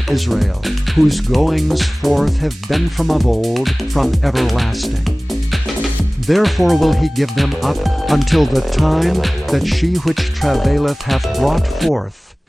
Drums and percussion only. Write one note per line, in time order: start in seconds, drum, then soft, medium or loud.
0.08 finger snap medium
0.08 cabasa soft
0.18 open hi-hat loud
0.18 ride medium
0.18 cabasa medium
0.31 closed hi-hat soft
0.31 cabasa soft
0.41 kick loud
0.41 closed hi-hat medium
0.41 cabasa soft
0.54 closed hi-hat soft
0.54 cabasa soft
0.65 clap medium
0.65 open hi-hat loud
0.65 ride medium
0.65 cabasa medium
0.77 finger snap medium
0.77 closed hi-hat medium
0.77 cabasa soft
0.88 kick loud
0.88 clap loud
0.88 closed hi-hat medium
0.88 cabasa soft
1.01 closed hi-hat soft
1.01 cabasa soft
1.11 open hi-hat medium
1.11 ride medium
1.11 cabasa medium
1.24 closed hi-hat medium
1.24 cabasa soft
1.34 finger snap medium
1.34 kick loud
1.34 closed hi-hat medium
1.34 cabasa soft
1.47 closed hi-hat soft
1.47 cabasa soft
1.58 open hi-hat loud
1.58 ride medium
1.58 cabasa medium
1.70 closed hi-hat medium
1.70 cabasa soft
1.81 kick loud
1.81 clap loud
1.81 closed hi-hat medium
1.81 cabasa soft
1.94 closed hi-hat soft
1.94 cabasa soft
2.04 open hi-hat medium
2.04 ride medium
2.04 cabasa medium
2.17 closed hi-hat medium
2.17 cabasa soft
2.27 kick loud
2.27 closed hi-hat medium
2.27 cabasa soft
2.40 closed hi-hat soft
2.40 cabasa soft
2.51 open hi-hat loud
2.51 ride medium
2.51 cabasa medium
2.63 finger snap medium
2.63 closed hi-hat medium
2.63 cabasa soft
2.74 kick loud
2.74 clap loud
2.74 closed hi-hat medium
2.74 cabasa soft
2.87 closed hi-hat soft
2.87 cabasa soft
2.97 open hi-hat medium
2.97 ride medium
2.97 cabasa medium
3.10 closed hi-hat medium
3.10 cabasa soft
3.20 kick loud
3.20 closed hi-hat medium
3.20 cabasa soft
3.33 closed hi-hat soft
3.33 cabasa soft
3.44 open hi-hat loud
3.44 ride medium
3.44 cabasa medium
3.56 finger snap medium
3.56 closed hi-hat medium
3.56 cabasa soft
3.67 kick loud
3.67 clap loud
3.67 closed hi-hat medium
3.67 cabasa soft
3.80 finger snap medium
3.80 cabasa soft
3.90 open hi-hat medium
3.90 ride medium
3.90 cabasa medium
4.03 closed hi-hat medium
4.03 cabasa soft
4.13 kick loud
4.13 closed hi-hat medium
4.13 cabasa soft
4.26 closed hi-hat soft
4.26 cabasa soft
4.37 clap medium
4.37 open hi-hat loud
4.37 ride medium
4.37 cabasa medium
4.49 finger snap medium
4.49 closed hi-hat medium
4.49 cabasa soft
4.60 kick loud
4.60 clap loud
4.60 closed hi-hat medium
4.60 cabasa soft
4.73 closed hi-hat soft
4.73 cabasa soft
4.83 open hi-hat medium
4.83 ride medium
4.83 cabasa medium
4.96 closed hi-hat medium
4.96 cabasa soft
5.06 finger snap medium
5.06 kick loud
5.06 closed hi-hat medium
5.06 cabasa soft
5.19 closed hi-hat soft
5.19 cabasa soft
5.30 open hi-hat loud
5.30 ride medium
5.30 cabasa medium
5.43 closed hi-hat medium
5.43 cabasa soft
5.53 kick loud
5.53 snare medium
5.53 clap loud
5.53 closed hi-hat medium
5.53 cabasa medium
5.66 snare medium
5.66 closed hi-hat soft
5.66 cabasa soft
5.76 open hi-hat medium
5.76 ride medium
5.76 cabasa medium
5.84 snare loud
5.89 closed hi-hat medium
5.89 cabasa soft
6.00 kick loud
6.00 closed hi-hat medium
6.00 cabasa soft
6.12 closed hi-hat soft
6.12 cabasa soft
6.23 open hi-hat loud
6.23 ride medium
6.23 cabasa medium
6.36 finger snap medium
6.36 closed hi-hat medium
6.36 cabasa soft
6.46 kick loud
6.46 clap loud
6.46 closed hi-hat medium
6.46 cabasa soft
6.59 closed hi-hat soft
6.59 cabasa soft
6.69 open hi-hat loud
6.69 ride medium
6.69 cabasa medium
6.82 closed hi-hat medium
6.82 cabasa soft
6.93 kick loud
6.93 closed hi-hat medium
6.93 cabasa soft
7.05 closed hi-hat soft
7.05 cabasa soft
7.16 open hi-hat loud
7.16 ride medium
7.16 cabasa medium
7.29 finger snap medium
7.29 closed hi-hat medium
7.29 cabasa soft
7.39 kick loud
7.39 clap loud
7.39 closed hi-hat medium
7.39 cabasa soft
7.52 finger snap medium
7.52 cabasa soft
7.62 open hi-hat medium
7.62 ride medium
7.62 cabasa medium
7.75 closed hi-hat medium
7.75 cabasa soft
7.86 kick loud
7.86 closed hi-hat medium
7.86 cabasa soft
7.98 closed hi-hat soft
7.98 cabasa soft
8.09 clap medium
8.09 open hi-hat loud
8.09 ride medium
8.09 cabasa medium
8.22 finger snap medium
8.22 closed hi-hat medium
8.22 cabasa soft
8.32 kick loud
8.32 clap loud
8.32 closed hi-hat medium
8.32 cabasa soft
8.45 closed hi-hat soft
8.45 cabasa soft
8.55 open hi-hat loud
8.55 ride medium
8.55 cabasa medium
8.68 closed hi-hat medium
8.68 cabasa soft
8.79 finger snap medium
8.79 kick loud
8.79 closed hi-hat medium
8.79 cabasa soft
8.91 closed hi-hat soft
8.91 cabasa soft
9.02 open hi-hat loud
9.02 ride medium
9.02 cabasa medium
9.15 closed hi-hat medium
9.15 cabasa soft
9.25 kick loud
9.25 clap loud
9.25 closed hi-hat medium
9.25 cabasa soft
9.38 closed hi-hat soft
9.38 cabasa soft
9.48 open hi-hat loud
9.48 ride medium
9.48 cabasa medium
9.61 closed hi-hat medium
9.61 cabasa soft
9.72 kick loud
9.72 closed hi-hat medium
9.72 cabasa soft
9.84 closed hi-hat soft
9.84 cabasa soft
9.95 open hi-hat loud
9.95 ride medium
9.95 cabasa medium
10.08 finger snap medium
10.08 closed hi-hat medium
10.08 cabasa soft
10.18 kick loud
10.18 clap loud
10.18 closed hi-hat medium
10.18 cabasa soft
10.31 closed hi-hat soft
10.31 cabasa soft
10.41 open hi-hat loud
10.41 ride medium
10.41 cabasa medium
10.54 closed hi-hat medium
10.54 cabasa soft
10.65 kick loud
10.65 closed hi-hat medium
10.65 cabasa soft
10.77 closed hi-hat soft
10.77 cabasa soft
10.88 open hi-hat loud
10.88 ride medium
10.88 cabasa medium
11.01 finger snap loud
11.01 closed hi-hat medium
11.01 cabasa soft
11.11 kick loud
11.11 clap loud
11.11 closed hi-hat medium
11.11 cabasa soft
11.24 finger snap medium
11.24 cabasa soft
11.34 open hi-hat loud
11.34 ride medium
11.34 cabasa medium
11.47 closed hi-hat medium
11.47 cabasa soft
11.58 kick loud
11.58 closed hi-hat medium
11.58 cabasa soft
11.70 closed hi-hat soft
11.70 cabasa soft
11.81 clap medium
11.81 open hi-hat loud
11.81 ride medium
11.81 cabasa medium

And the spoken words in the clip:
Israel, whose goings forth have been from of old, from everlasting. Therefore will he give them up until the time that she which travaileth hath brought forth.